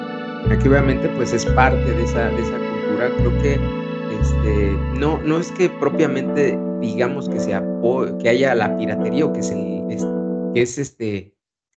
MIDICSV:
0, 0, Header, 1, 4, 480
1, 0, Start_track
1, 0, Tempo, 681818
1, 317, Time_signature, 4, 2, 24, 8
1, 7468, End_track
2, 0, Start_track
2, 0, Title_t, "String machine"
2, 0, Program_c, 0, 50
2, 0, Note_on_c, 0, 74, 77
2, 0, Note_on_c, 0, 78, 76
2, 0, Note_on_c, 0, 81, 75
2, 0, Note_on_c, 0, 88, 91
2, 285, Note_off_c, 0, 88, 0
2, 286, Note_off_c, 0, 74, 0
2, 287, Note_off_c, 0, 78, 0
2, 308, Note_on_c, 0, 73, 80
2, 309, Note_on_c, 0, 83, 75
2, 309, Note_on_c, 0, 88, 86
2, 4124, Note_off_c, 0, 73, 0
2, 4125, Note_off_c, 0, 83, 0
2, 4125, Note_off_c, 0, 88, 0
2, 4129, Note_off_c, 0, 81, 0
2, 7468, End_track
3, 0, Start_track
3, 0, Title_t, "Tine electric piano"
3, 0, Program_c, 1, 4
3, 0, Control_c, 1, 64, 127
3, 0, Note_on_c, 1, 52, 51
3, 0, Note_on_c, 1, 54, 54
3, 0, Note_on_c, 1, 58, 63
3, 0, Note_on_c, 1, 59, 64
3, 0, Note_on_c, 1, 62, 63
3, 0, Note_on_c, 1, 70, 86
3, 0, Note_on_c, 1, 71, 83
3, 294, Note_off_c, 1, 54, 0
3, 295, Note_off_c, 1, 52, 0
3, 298, Note_off_c, 1, 62, 0
3, 317, Note_on_c, 1, 69, 89
3, 325, Note_off_c, 1, 59, 0
3, 325, Control_c, 1, 64, 0
3, 327, Note_off_c, 1, 70, 0
3, 329, Note_off_c, 1, 58, 0
3, 330, Note_off_c, 1, 71, 0
3, 333, Note_on_c, 1, 57, 72
3, 450, Control_c, 1, 64, 127
3, 549, Note_off_c, 1, 57, 0
3, 554, Note_on_c, 1, 73, 102
3, 563, Note_on_c, 1, 52, 58
3, 564, Note_off_c, 1, 69, 0
3, 567, Note_on_c, 1, 57, 51
3, 571, Note_on_c, 1, 61, 81
3, 889, Note_off_c, 1, 52, 0
3, 891, Note_off_c, 1, 57, 0
3, 1017, Note_off_c, 1, 61, 0
3, 1032, Note_on_c, 1, 71, 103
3, 1050, Note_off_c, 1, 73, 0
3, 1054, Note_on_c, 1, 59, 81
3, 1497, Note_off_c, 1, 59, 0
3, 1515, Note_on_c, 1, 69, 94
3, 1529, Note_off_c, 1, 71, 0
3, 1535, Note_on_c, 1, 57, 69
3, 1968, Note_off_c, 1, 69, 0
3, 1978, Note_off_c, 1, 57, 0
3, 1994, Note_on_c, 1, 71, 82
3, 2017, Note_on_c, 1, 59, 72
3, 2243, Note_on_c, 1, 52, 55
3, 2249, Note_on_c, 1, 57, 47
3, 2253, Note_on_c, 1, 61, 58
3, 2687, Note_off_c, 1, 71, 0
3, 2699, Note_off_c, 1, 59, 0
3, 2932, Note_off_c, 1, 52, 0
3, 2935, Note_off_c, 1, 57, 0
3, 2937, Note_off_c, 1, 61, 0
3, 4159, Note_on_c, 1, 54, 66
3, 4165, Note_on_c, 1, 59, 69
3, 4166, Control_c, 1, 64, 0
3, 4171, Note_on_c, 1, 64, 65
3, 4178, Note_on_c, 1, 69, 68
3, 4185, Note_on_c, 1, 74, 77
3, 4303, Control_c, 1, 64, 127
3, 4337, Note_off_c, 1, 54, 0
3, 4340, Note_off_c, 1, 59, 0
3, 4343, Note_off_c, 1, 64, 0
3, 4347, Note_off_c, 1, 69, 0
3, 4350, Note_off_c, 1, 74, 0
3, 4404, Note_on_c, 1, 54, 75
3, 4411, Note_on_c, 1, 59, 64
3, 4418, Note_on_c, 1, 64, 69
3, 4424, Note_on_c, 1, 69, 76
3, 4431, Note_on_c, 1, 74, 78
3, 4920, Note_off_c, 1, 54, 0
3, 4923, Note_off_c, 1, 59, 0
3, 4927, Note_off_c, 1, 64, 0
3, 4930, Note_off_c, 1, 69, 0
3, 4933, Note_off_c, 1, 74, 0
3, 5116, Note_on_c, 1, 54, 75
3, 5123, Note_on_c, 1, 59, 66
3, 5132, Note_on_c, 1, 64, 60
3, 5137, Note_on_c, 1, 69, 57
3, 5143, Note_on_c, 1, 72, 66
3, 5181, Note_off_c, 1, 72, 0
3, 5191, Note_on_c, 1, 74, 82
3, 5807, Note_off_c, 1, 54, 0
3, 5811, Note_off_c, 1, 59, 0
3, 5815, Note_off_c, 1, 64, 0
3, 5818, Note_off_c, 1, 69, 0
3, 5845, Note_off_c, 1, 74, 0
3, 6057, Note_on_c, 1, 54, 68
3, 6066, Note_on_c, 1, 59, 71
3, 6072, Note_on_c, 1, 64, 66
3, 6077, Note_on_c, 1, 69, 66
3, 6085, Note_on_c, 1, 76, 76
3, 6246, Note_off_c, 1, 54, 0
3, 6251, Note_off_c, 1, 59, 0
3, 6254, Note_off_c, 1, 64, 0
3, 6256, Note_off_c, 1, 69, 0
3, 6260, Note_off_c, 1, 76, 0
3, 6319, Note_on_c, 1, 54, 83
3, 6325, Note_on_c, 1, 59, 67
3, 6332, Note_on_c, 1, 64, 74
3, 6339, Note_on_c, 1, 69, 71
3, 6346, Note_on_c, 1, 71, 86
3, 6837, Note_off_c, 1, 54, 0
3, 6840, Note_off_c, 1, 59, 0
3, 6844, Note_off_c, 1, 64, 0
3, 6847, Note_off_c, 1, 69, 0
3, 6851, Note_off_c, 1, 71, 0
3, 7028, Note_on_c, 1, 54, 73
3, 7036, Note_on_c, 1, 59, 66
3, 7042, Note_on_c, 1, 64, 67
3, 7050, Note_on_c, 1, 69, 59
3, 7057, Note_on_c, 1, 71, 73
3, 7468, Note_off_c, 1, 54, 0
3, 7468, Note_off_c, 1, 59, 0
3, 7468, Note_off_c, 1, 64, 0
3, 7468, Note_off_c, 1, 69, 0
3, 7468, Note_off_c, 1, 71, 0
3, 7468, End_track
4, 0, Start_track
4, 0, Title_t, "Fingered electric bass"
4, 0, Program_c, 2, 33
4, 324, Note_on_c, 2, 35, 101
4, 654, Note_off_c, 2, 35, 0
4, 1044, Note_on_c, 2, 37, 103
4, 1732, Note_off_c, 2, 37, 0
4, 2243, Note_on_c, 2, 35, 97
4, 2573, Note_off_c, 2, 35, 0
4, 2961, Note_on_c, 2, 37, 97
4, 3651, Note_off_c, 2, 37, 0
4, 7468, End_track
0, 0, End_of_file